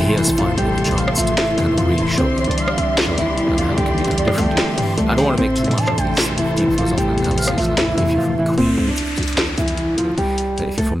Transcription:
Already playing: A1 A2 C3 E3 A3 E4 A4 C5 E5 C6
0.00 E3
0.18 E3, closed hi-hat
0.28 A1
0.38 A2 F3 F4, closed hi-hat
0.57 A1 A2 G3 G4, closed hi-hat
0.78 C3, closed hi-hat
0.84 A1, closed hi-hat
0.91 closed hi-hat
0.98 E3 F5, closed hi-hat
1.08 cross-stick
1.17 A1 F3 A3 F4 E5, open hi-hat
1.38 E3 E4, snare, clap, closed hi-hat
1.57 E2 C3 E3 E4, closed hi-hat
1.77 E2 E3 F3 F4, closed hi-hat
1.98 A2 E3 E4, closed hi-hat
2.18 C2 D3 C4 G4 C5 D5, closed hi-hat
2.38 E3 C5, closed hi-hat
2.44 C2 D4, closed hi-hat
2.49 D5, closed hi-hat
2.58 G3 F5, closed hi-hat
2.68 cross-stick
2.78 C2 C4 E5, closed hi-hat
2.98 snare, clap, closed hi-hat
3.18 E3 E4, closed hi-hat
3.38 G3, closed hi-hat
3.48 C2
3.58 D3 F3 F4, closed hi-hat
3.68 C3
3.77 C2 D3 G3 G4, closed hi-hat
3.98 E3, closed hi-hat
4.04 C2, closed hi-hat
4.11 closed hi-hat
4.17 G3 D5, closed hi-hat
4.28 G2, cross-stick
4.38 C2 A3 C4 A4 G5, open hi-hat
4.58 snare, clap, closed hi-hat
4.77 G2 E3 G3 G4, closed hi-hat
4.97 C2 G3 A3 A4, closed hi-hat
5.18 D3 G3 G4, open hi-hat
5.37 A1 A2 C4 A4 C5, closed hi-hat
5.58 C3 E5, closed hi-hat
5.64 A2 D4, closed hi-hat
5.69 D5, closed hi-hat
5.78 E3 A5, closed hi-hat
5.88 cross-stick
5.98 A1 A3 G5, closed hi-hat
6.18 snare, clap, closed hi-hat
6.38 C3 E3 E4, closed hi-hat
6.58 E3, closed hi-hat
6.68 A1
6.78 A2 F3 F4, closed hi-hat
6.97 A1 A2 G3 G4, closed hi-hat
7.18 C3, closed hi-hat
7.24 A1, closed hi-hat
7.31 closed hi-hat
7.38 E3 F5, closed hi-hat
7.48 cross-stick
7.57 A1 F3 A3 F4 E5, open hi-hat
7.78 E3 E4, snare, clap, closed hi-hat
7.98 E2 C3 E3 E4, closed hi-hat
8.17 E3 F3 F4
8.38 A2 E3 E4
8.58 C2 C4 C5, closed hi-hat, downlifter
8.78 C2
8.88 D4 D5
8.98 closed hi-hat
9.18 C2, closed hi-hat
9.23 closed hi-hat
9.28 closed hi-hat
9.33 closed hi-hat
9.38 snare, clap, closed hi-hat
9.58 C2 E3 E4, closed hi-hat
9.68 closed hi-hat
9.77 closed hi-hat
9.98 F3 F4, closed hi-hat
10.17 C2 G3 G4, closed hi-hat
10.38 closed hi-hat
10.58 closed hi-hat
10.78 C2 A3 A4, closed hi-hat

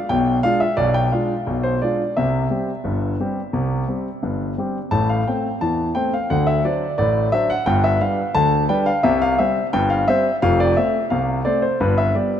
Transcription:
0.09 B1 B2 G5
0.43 G#3 D4 F4 F5
0.60 E5
0.77 B1 B2 D5
0.94 G5
1.12 G#3 D4 F4 F5
1.47 B1 B2
1.63 C5
1.82 G#3 D4 F4 D5
2.17 C2 C3 E5
2.50 G3 C4 G4
2.84 G1 G2
3.20 G3 C4 G4
3.53 C2 C3
3.88 G3 C4 G4
4.23 G1 G2
4.58 G3 C4 G4
4.91 A1 A2 A5
5.09 F5
5.28 A3 C4 C5 G5
5.61 E2 E3 A5
5.95 A3 C4 C5 G5
6.14 F5
6.30 D2 D3 F#5
6.47 E5
6.65 F#3 D4 C5 D5
6.98 A1 A2 D5
7.32 F#3 D4 C5 E5
7.50 F#5
7.66 G1 G2 G5
7.84 E5
8.01 G3 D4 B4 F5
8.35 D2 D3 A5
8.69 G3 D4 B4 G5
8.86 F5
9.03 C2 C3 E5
9.22 F5
9.38 G3 C4 C5 E5
9.73 G1 G2 G5
9.90 F5
10.08 G3 C4 C5 E5
10.42 F1 F2 F5
10.60 D5
10.77 A3 C4 C5 E5
11.10 C2 C3 F5
11.45 A3 C4 C5 D5
11.62 C5
11.80 G1 G2 B4
11.98 E5
12.15 G3 B3 G4 D5

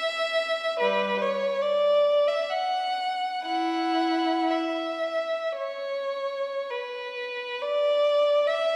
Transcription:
Already playing: E5
0.79 G3 B4
1.21 C#5
1.62 D5
2.27 E5
2.50 F#5
3.46 E4 F#5
4.51 E5
5.57 C#5
6.70 B4
7.62 D5
8.47 E5

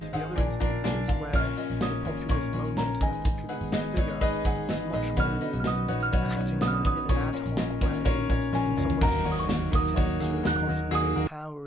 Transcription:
Already playing: G#2 D#4 G#4 C5 D#5 F5 G#5
0.13 G#1 D#4 G#4 C5 F5 F#5, closed hi-hat
0.20 F#5
0.35 A#1 A#2 D4 F4 A#4 D5 G#5, kick, closed hi-hat
0.60 A#1 D4 F4 A#4 D5 A#5, kick, closed hi-hat
0.84 B1 D4 F4 A#4 D5 G#5, snare, closed hi-hat
1.08 G#1 D4 F4 A#4 F5 A#5, kick, closed hi-hat
1.33 A#1 A#2 C#3 F3 A#3 C#4 F4 A#4 C#5 F6, kick, crash
1.57 C#4 F4 A#4 D#5, closed hi-hat
1.70 A#1, closed hi-hat
1.81 A#1 C#4 F4 A#4 C#5 D#6, snare
2.05 G#1 C#4 F4 A#4 C#5, closed hi-hat
2.17 closed hi-hat
2.29 A#1 C#4 F4 A#4 C#5 C#6, kick, closed hi-hat
2.53 A#1 C#4 F4 A#4 C#5, closed hi-hat
2.65 closed hi-hat
2.77 A#1 C#4 F4 A#4 C#5 A#5, snare
3.00 G#1 G#2 D#3 G#3 B3 D#4 G#4 A#4 D#5 G#5, kick, closed hi-hat
3.08 B4
3.13 closed hi-hat
3.24 kick, closed hi-hat
3.36 closed hi-hat
3.49 D#4 G#4 B4 F#5, closed hi-hat
3.61 G#1, closed hi-hat
3.72 G#1 D#4 G#4 B4 D#5, snare
3.85 closed hi-hat
3.96 G#1 D#4 G#4 B4 C#5, kick, closed hi-hat
4.08 closed hi-hat
4.21 G#1 D#4 G#4 B4 D#5, kick, closed hi-hat
4.45 G#1 D#4 G#4 B4 F#5 G#5, kick, closed hi-hat
4.56 closed hi-hat
4.69 G#1 D#4 G#4 B4 D#5, snare
4.93 A#1 D#4 G#4 B4 D#5, snare, closed hi-hat
5.04 closed hi-hat
5.17 B1 B2 C#4 D#4 F#4 B4 C#5 F6, kick, closed hi-hat
5.41 D#4 F#4 B4 D#5, closed hi-hat
5.53 B1, closed hi-hat
5.60 F6
5.64 B1 D#4 F#4 B4 D#5 D#6, snare
5.88 A#1 D#4 F#4 B4 C#5, closed hi-hat
6.00 F6, closed hi-hat
6.12 B1 D#4 F#4 B4 C#5, kick, closed hi-hat
6.25 closed hi-hat
6.37 B1 D#4 F#4 B4 C#5, closed hi-hat
6.49 closed hi-hat
6.61 B1 D#4 F#4 B4 C#5 D#6, snare
6.68 F6
6.74 D#6
6.85 G#1 D#4 F#4 B4 C#5 D#6, kick, closed hi-hat
6.97 closed hi-hat
7.09 A#1 A#2 F3 A#3 C#4 F4 A#4 C#5 C#6, kick, closed hi-hat
7.21 closed hi-hat
7.33 C#4 F4 A#4 C#5, closed hi-hat
7.46 A#1, closed hi-hat
7.57 A#1 C#4 F4 A#4 D#5, snare
7.81 G#1 C#4 F4 A#4 C#5, kick, closed hi-hat
7.93 closed hi-hat
8.05 A#1 C#4 F4 A#4 C#5, kick, closed hi-hat
8.29 A#1 C#4 F4 A#4 C#5, kick, closed hi-hat
8.42 closed hi-hat
8.53 A#1 C#4 F4 A#4 C#5 G#5, snare
8.66 high tom
8.77 C#2 C#4 F4 A#4 C#5, mid tom
8.90 floor tom
9.01 D#2 D#3 F#3 A#3 D#4 F#4 A#4 A#5, kick, crash, impact
9.13 open hi-hat
9.25 D#2 A#3 D#4 F#4 C#5, hi-hat pedal, open hi-hat
9.32 D#6
9.37 C#6, hi-hat pedal
9.48 D#2 A#3 D#4 F#4 C#5, snare, hi-hat pedal, open hi-hat
9.72 D#2 A#3 D#4 F#4 A#4 D#6, kick, hi-hat pedal, open hi-hat
9.96 D#2 A#3 D#4 F#4 C#5, kick, hi-hat pedal, open hi-hat
10.20 D#2 A#3 D#4 F#4 G#4, hi-hat pedal, open hi-hat
10.43 D#2 A#3 D#4 F#4 A#4 F#6, snare, hi-hat pedal, open hi-hat
10.67 D#2 A#3 D#4 F#4 A#4, hi-hat pedal, open hi-hat
10.91 D#2 D#3 A#3 D#4 F#4 G#4, hi-hat pedal, open hi-hat
10.95 D#6
11.04 open hi-hat
11.15 D#2 A#3 D#4 F#4 A#4, hi-hat pedal, open hi-hat

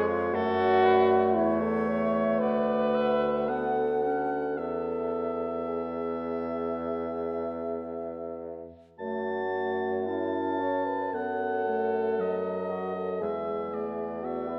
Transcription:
Already playing: F2 G#3 C#5
0.08 F4
0.33 F#2 A3 F#4 A4 C#5
0.83 B4 D5
1.35 E2 E4 C#5 E5
1.61 A4
1.88 C#5
2.39 D2 B4 D5 F#5
2.94 E5
3.47 B3 A4 F#5
4.03 C#4 F#5
4.57 E2 B3 A4 E5
5.68 G#4
8.98 F#2 A3 F#4 C#5 A5
9.55 A3
10.06 C#4 E4 C#5 A5
10.60 C#5
10.86 B4
11.12 F#2 B3 A4 F#5
11.67 A3
12.19 F#3 D#5
12.70 F#4
12.95 A4
13.21 E2 G#3 G#4 E5
13.73 A3 D5
14.22 B3 F#4 D5 E5
14.48 B4

